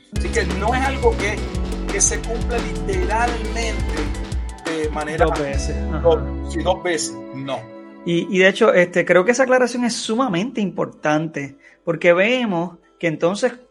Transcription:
0.12 detuned saw bass C#2, tine electric piano G#3 C#4, clean electric guitar G#4, ambient pad C#5 B5 E6, kick, closed hi-hat, ride
0.16 tine electric piano E4 B4, high bongo
0.25 snare
0.33 closed hi-hat, ride
0.42 snare, high bongo
0.50 clean electric guitar B4, snare, closed hi-hat, ride
0.60 high bongo
0.68 closed hi-hat, open hi-hat
0.77 snare
0.84 clean electric guitar C#5, closed hi-hat, ride, high bongo
0.94 snare
0.99 detuned saw bass B1, tine electric piano G#3 C#4, kick, closed hi-hat, ride
1.03 tine electric piano E4 B4, high bongo
1.11 snare, closed hi-hat
1.19 clean electric guitar B4, snare, closed hi-hat, ride
1.29 kick, snare, high bongo
1.37 clean electric guitar F#4, snare, open hi-hat, ride
1.47 snare, high bongo
1.51 detuned saw bass F#1, tine electric piano F#3 C#4, ambient pad A4 F#5, kick, ride
1.55 tine electric piano E4 A4, closed hi-hat
1.64 snare
1.72 snare, closed hi-hat, ride, high bongo
1.89 snare, closed hi-hat, ride, high bongo
2.06 kick, snare, closed hi-hat, ride
2.15 snare, high bongo
2.23 closed hi-hat, ride
2.34 snare, high bongo
2.38 tine electric piano F#3 C#4, kick, closed hi-hat, ride
2.42 tine electric piano E4 A4
2.51 snare, closed hi-hat
2.58 detuned saw bass E1, snare, closed hi-hat, ride, high bongo
2.68 ride
2.75 open hi-hat, ride, high bongo
2.89 detuned saw bass A1, tine electric piano G3 C4, ambient pad G5 A5, kick, closed hi-hat
2.94 tine electric piano E4 A4, clean electric guitar G4, ride
3.02 snare, high bongo
3.10 closed hi-hat, ride
3.19 snare, high bongo
3.27 clean electric guitar B4, snare, closed hi-hat, ride
3.44 snare, closed hi-hat, open hi-hat, high bongo
3.54 snare
3.62 clean electric guitar C5, closed hi-hat, ride, high bongo
3.71 snare
3.76 detuned saw bass G1, tine electric piano G3 C4, clean electric guitar A4, kick, closed hi-hat, ride
3.81 tine electric piano E4 A4
3.88 snare, closed hi-hat, high bongo
3.97 snare, closed hi-hat, ride
4.06 kick, snare, high bongo
4.14 clean electric guitar B4, open hi-hat, ride
4.23 snare
4.32 ambient pad G#4 F#5 B5, kick, closed hi-hat
4.49 closed hi-hat
4.58 closed hi-hat
4.67 snare, closed hi-hat
4.84 kick, closed hi-hat
4.93 snare
5.01 closed hi-hat
5.18 kick, closed hi-hat
5.28 closed hi-hat
5.36 snare, closed hi-hat
5.48 tine electric piano G#3 C#4
5.53 detuned saw bass C#2, ambient pad E4 C#5 B5, tine electric piano E4, clean electric guitar E5, kick, crash
5.58 tine electric piano B4

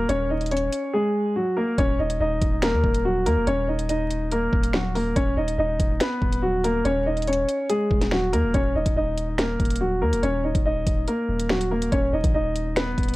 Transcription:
0.09 808-style bass D#1, grand piano C#4 C#5, closed hi-hat
0.30 grand piano D#4 D#5
0.41 closed hi-hat
0.46 closed hi-hat
0.51 grand piano C#4 C#5, closed hi-hat
0.57 closed hi-hat
0.72 closed hi-hat
0.94 grand piano G#3 G#4
1.36 grand piano F#3 F#4
1.57 grand piano A#3 A#4
1.78 808-style bass D#1, grand piano C#4 C#5, kick, closed hi-hat
1.99 808-style bass D#1, grand piano D#4 D#5
2.10 closed hi-hat
2.20 808-style bass D#1, grand piano D#4 D#5
2.42 808-style bass D#1, kick, closed hi-hat
2.62 grand piano A#3 A#4, finger snap, snare, closed hi-hat
2.73 808-style bass D#2
2.84 808-style bass D#1, kick
2.94 closed hi-hat
3.05 grand piano F#3 F#4
3.26 808-style bass D#2, grand piano A#3 A#4, closed hi-hat
3.37 808-style bass D#1
3.47 808-style bass D#1, grand piano C#4 C#5, closed hi-hat
3.68 grand piano D#4 D#5
3.79 closed hi-hat
3.89 grand piano D#4 D#5, closed hi-hat
4.11 closed hi-hat
4.32 grand piano A#3 A#4, closed hi-hat
4.53 808-style bass D#1, kick
4.63 closed hi-hat
4.73 grand piano F#3 F#4, finger snap, snare
4.95 grand piano A#3 A#4, open hi-hat
5.16 808-style bass D#1, grand piano C#4 C#5, kick, closed hi-hat
5.37 808-style bass D#1, grand piano D#4 D#5
5.48 closed hi-hat
5.58 808-style bass D#1, grand piano D#4 D#5
5.80 808-style bass D#1, kick, closed hi-hat
6.00 grand piano B3 B4, finger snap, snare, closed hi-hat
6.22 808-style bass D#1, kick
6.33 closed hi-hat
6.42 grand piano F#3 F#4
6.64 grand piano A#3 A#4, closed hi-hat
6.85 808-style bass D#1, grand piano C#4 C#5, closed hi-hat
7.06 grand piano D#4 D#5
7.17 closed hi-hat
7.22 closed hi-hat
7.27 grand piano C#4 C#5, closed hi-hat
7.33 closed hi-hat
7.49 closed hi-hat
7.70 grand piano G#3 G#4, closed hi-hat
7.91 808-style bass D#1, kick
8.01 snare, closed hi-hat
8.11 grand piano F#3 F#4, finger snap, snare
8.33 808-style bass D#2, grand piano A#3 A#4, closed hi-hat
8.44 808-style bass D#1
8.54 808-style bass D#1, grand piano C#4 C#5, kick, closed hi-hat
8.75 808-style bass D#1, grand piano D#4 D#5
8.86 808-style bass D#1, kick, closed hi-hat
8.96 808-style bass D#1, grand piano D#4 D#5
9.18 closed hi-hat
9.38 grand piano A#3 A#4, finger snap, snare, closed hi-hat
9.60 808-style bass D#1, kick, closed hi-hat
9.65 closed hi-hat
9.70 closed hi-hat
9.76 closed hi-hat
9.81 grand piano F#3 F#4
10.02 808-style bass D#2, grand piano A#3 A#4
10.13 808-style bass D#1, closed hi-hat
10.23 808-style bass D#1, grand piano C#4 C#5, closed hi-hat
10.44 grand piano D#4 D#5
10.55 808-style bass D#1, kick, closed hi-hat
10.65 grand piano D#4 D#5
10.87 808-style bass D#1, kick, closed hi-hat
11.08 grand piano A#3 A#4, closed hi-hat
11.29 808-style bass D#1
11.40 closed hi-hat
11.49 grand piano F#3 F#4, finger snap, snare
11.61 closed hi-hat
11.71 grand piano A#3 A#4
11.82 closed hi-hat
11.92 808-style bass D#1, grand piano C#4 C#5, kick, closed hi-hat
12.13 808-style bass D#1, grand piano D#4 D#5
12.24 808-style bass A#1, kick, closed hi-hat
12.34 808-style bass D#1, grand piano D#4 D#5
12.56 closed hi-hat
12.76 grand piano B3 B4, finger snap, snare, closed hi-hat
12.98 808-style bass D#1, kick, closed hi-hat
13.03 closed hi-hat
13.08 closed hi-hat

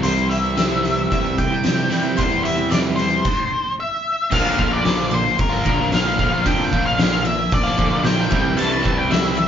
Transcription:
Already playing: overdriven electric guitar C3 G3 C4
0.03 picked electric bass C2, steel-string acoustic guitar C3 E3 G3 C4 E4, lead electric guitar C5, closed hi-hat
0.17 steel-string acoustic guitar G3 C4 E4
0.29 lead electric guitar E5, closed hi-hat
0.45 steel-string acoustic guitar G3 C4 E4
0.56 overdriven electric guitar C3 G3 C4, steel-string acoustic guitar C3 E3 G3 C4 E4, snare, closed hi-hat
0.84 steel-string acoustic guitar E3 G3 C4 E4, closed hi-hat
0.97 steel-string acoustic guitar G3 C4 E4
1.11 picked electric bass C2, lead electric guitar E5, kick, closed hi-hat
1.24 steel-string acoustic guitar G3 C4 E4
1.37 picked electric bass C3, steel-string acoustic guitar E3 G3 C4 E4, lead electric guitar G5, kick, closed hi-hat
1.50 steel-string acoustic guitar G3 C4 E4
1.63 steel-string acoustic guitar C3 E3 G3 C4 E4, snare, closed hi-hat
1.89 overdriven electric guitar C3 G3 C4, steel-string acoustic guitar E3 G3 C4 E4, closed hi-hat
2.03 steel-string acoustic guitar G3 C4 E4
2.17 picked electric bass E2, steel-string acoustic guitar C3 E3 G3 C4 E4, lead electric guitar C5, kick, closed hi-hat
2.30 steel-string acoustic guitar G3 C4 E4
2.43 lead electric guitar E5, closed hi-hat
2.57 steel-string acoustic guitar G3 C4 E4
2.70 overdriven electric guitar C3 G3 C4, steel-string acoustic guitar C3 E3 G3 C4 E4, lead electric guitar D5, snare, closed hi-hat
2.96 steel-string acoustic guitar E3 G3 C4 E4, lead electric guitar C5, closed hi-hat
3.10 steel-string acoustic guitar G3 C4 E4
3.25 kick, crash
3.80 lead electric guitar E5
4.31 picked electric bass A#1, overdriven electric guitar A#2 D3 F3 A#3 F4, steel-string acoustic guitar A#2 D3 A#3, lead electric guitar F5, kick, crash
4.58 picked electric bass A#1, steel-string acoustic guitar A#2 D3, overdriven electric guitar D3 F3 A#3 F4, kick
4.73 lead electric guitar D5
4.83 overdriven electric guitar A#2 D3 F3 A#3 F4, steel-string acoustic guitar A#2 D3, snare, open hi-hat
4.97 overdriven electric guitar F3 A#3 F4
5.11 steel-string acoustic guitar A#2 D3 A#3, lead electric guitar C5, muted overdriven electric guitar stroke
5.38 picked electric bass G1, steel-string acoustic guitar A#2 D3, lead electric guitar A#4, kick, open hi-hat
5.49 overdriven electric guitar F3 A#3 F4
5.64 picked electric bass A#1, steel-string acoustic guitar A#2 D3 A#3, overdriven electric guitar D3 F3 A#3 F4, kick
5.79 overdriven electric guitar F3 A#3 F4
5.90 overdriven electric guitar A#2 D3 F3 A#3 F4, steel-string acoustic guitar A#2 D3, lead electric guitar F5, snare, open hi-hat
6.05 overdriven electric guitar F3 A#3 F4
6.17 picked electric bass A#1, steel-string acoustic guitar A#2 D3, overdriven electric guitar D3 F3 A#3 F4, kick
6.33 overdriven electric guitar F3 A#3 F4
6.45 picked electric bass F2, overdriven electric guitar A#2 D3 F3 A#3 F4, steel-string acoustic guitar A#2 D3 A#3, lead electric guitar G5, kick, open hi-hat
6.72 picked electric bass A#1, steel-string acoustic guitar A#2 D3, overdriven electric guitar D3 F3 A#3 F4, kick
6.86 lead electric guitar F5
6.98 overdriven electric guitar A#2 D3 F3 A#3 F4, steel-string acoustic guitar A#2 D3, snare, open hi-hat
7.12 overdriven electric guitar F3 A#3 F4
7.25 steel-string acoustic guitar A#2 D3 A#3, lead electric guitar E5, muted overdriven electric guitar stroke
7.51 picked electric bass A#1, steel-string acoustic guitar A#2 D3, lead electric guitar D5, kick, open hi-hat
7.64 overdriven electric guitar F3 A#3 F4
7.77 picked electric bass A#1, steel-string acoustic guitar A#2 D3 A#3, overdriven electric guitar D3 F3 A#3 F4, kick
7.91 overdriven electric guitar F3 A#3 F4
8.03 overdriven electric guitar A#2 D3 F3 A#3 F4, steel-string acoustic guitar A#2 D3, lead electric guitar G5, snare, open hi-hat
8.17 overdriven electric guitar F3 A#3 F4
8.30 picked electric bass C2, overdriven electric guitar C3 G3 C4 E4, steel-string acoustic guitar C3 E3 G3, kick
8.43 overdriven electric guitar G3 C4 E4
8.57 picked electric bass C2, steel-string acoustic guitar C3 E3 G3, overdriven electric guitar C3 G3 C4 E4, lead electric guitar A5, crash
8.83 picked electric bass C2, overdriven electric guitar C3 G3 C4 E4, steel-string acoustic guitar C3 E3, kick
8.99 lead electric guitar G5
9.10 overdriven electric guitar C3 G3 C4 E4, steel-string acoustic guitar C3 E3, lead electric guitar E5, snare, open hi-hat
9.24 overdriven electric guitar G3 C4 E4
9.36 steel-string acoustic guitar C3 E3 G3, muted overdriven electric guitar stroke

